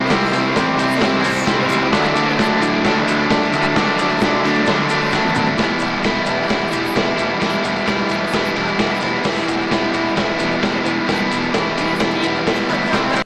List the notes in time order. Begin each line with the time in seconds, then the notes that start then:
Already playing: C4 E4
0.10 C2 C3 G3 C4 E4 G4 C5 E5, kick, snare, ride, shaker
0.32 C2 G3 C4 E4, ride, shaker
0.53 A1 C3 G3 C4 G4 C5 D5, kick, snare, ride, shaker
0.58 E4
0.77 C2 G3 C4 E4, ride, shaker
1.00 C2 C3 G3 C4 E4 G4 C5 E5, kick, snare, ride, shaker
1.22 C3 G3 C4 E4, ride, shaker
1.45 C2 C3 G3 C4 E4 G4 C5 E5, kick, snare, ride, shaker
1.68 C#2 G3 C4 E4, ride, shaker
1.92 D2 D3 F#3 A3 D4 F#4 A4 D5, kick, snare, ride, shaker
2.15 D2 F#3 A3 D4, ride, shaker
2.38 D2 D3 F#3 A3 D4 F#4 A4 D5, kick, snare, ride, shaker
2.60 A2 F#3 A3 D4, ride, shaker
2.84 D2 D3 F#3 A3 D4 F#4 A4 B4, kick, snare, ride, shaker
3.08 D3 F#3 A3 D4, ride, shaker
3.28 D2 D3 F#3 A3 F#4 A4 D5, kick, snare, ride, shaker
3.33 D4
3.53 D2 F#3 A3 D4, ride, shaker
3.75 D2 D3 F#3 A3 F#4 A4 D5, kick, snare, ride, shaker
3.80 D4
3.98 D2 A3 D4, ride, shaker
4.03 F#3
4.09 shaker
4.20 C2 D3 F#3 A3 F#4 A4 D5, kick, snare, ride, shaker
4.25 D4
4.44 D2 A3 D4, ride
4.48 F#3
4.55 shaker
4.65 D2 D3 F#4 A4 D5, kick, snare, ride, shaker
4.69 F#3 A3 D4
4.89 D3 F#3 A3 D4, ride, shaker
5.01 shaker
5.12 D2 D3 F#3 A3 D4 F#4 A4 B4, kick, snare, shaker
5.25 high tom
5.35 D2 F#3 A3 D4, mid tom, shaker
5.46 floor tom, shaker
5.58 E1 E3 G3 B3 E4, kick, snare, ride, shaker
5.79 E1 E4, ride, shaker
5.84 G3 B3
6.03 E1 E3 G3 B3 E4, kick, snare, ride, shaker
6.26 E1 G3 B3 E4, ride, shaker
6.47 E1 E3 G3 B3 E4, kick, snare, ride, shaker
6.71 E1 E3 G3 B3 E4, ride, shaker
6.84 shaker
6.95 E1 E3 G3 B3 E4, kick, snare, ride, shaker
7.15 E1 G3 B3 E4, ride, shaker
7.40 E1 E3 G3 B3 E4, kick, snare, ride, shaker
7.62 E1 G3 B3 E4, ride, shaker
7.76 shaker
7.85 E1 E3 G3 B3 E4, kick, snare, ride, shaker
8.09 E1 G3 B3 E4, ride, shaker
8.32 E1 E3 G3 B3 E4, kick, snare, ride, shaker
8.55 E1 E3 G3 B3 E4, ride
8.67 shaker
8.79 E1 E3 G3 B3 E4, kick, snare, ride, shaker
9.00 E1 G3 B3 E4, ride, shaker
9.24 E1 E3 G3 B3, kick, snare, ride, shaker
9.28 E4
9.48 E1 G3 B3 E4, ride, shaker
9.61 shaker
9.71 E1 E3 G3 B3 E4, kick, snare, ride, shaker
9.93 E1 G3 B3 E4, ride, shaker
10.16 E1 E3 G3 B3 E4, kick, snare, ride, shaker
10.38 E1 E3 G3 B3 E4, ride, shaker
10.52 shaker
10.60 E1 E3 G3 B3 E4, kick, snare, ride
10.64 shaker
10.83 E1 G3 B3 E4, ride, shaker
11.07 E1 E3 G3 B3 E4, kick, snare, ride, shaker
11.29 E1 G3 B3 E4, ride, shaker
11.43 shaker
11.53 E1 E3 G3 B3 E4, kick, snare, ride, shaker
11.77 E1 G3 B3 E4, ride, shaker
11.99 E1 E3 G3 B3 E4, kick, snare, ride, shaker
12.22 E1 E3 G3 B3 E4, ride, shaker
12.35 shaker
12.46 E1 E3 G3 B3 E4, kick, snare, ride, shaker
12.69 D2 G3 B3 E4, ride
12.92 C2 C3 G3 C4 E4 G4 C5 E5, kick, snare, ride, shaker
13.14 C2 C4 E4, ride, shaker
13.18 G3